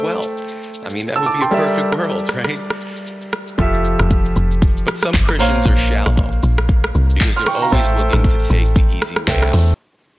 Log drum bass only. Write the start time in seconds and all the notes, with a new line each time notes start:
3.59 F1
4.00 F1
4.36 F1
5.14 G1
5.40 A#1
5.65 A#1
6.06 A#1
6.43 A#1
6.95 C2
7.72 A1
8.13 A1
8.50 A1
9.28 C2
9.53 E2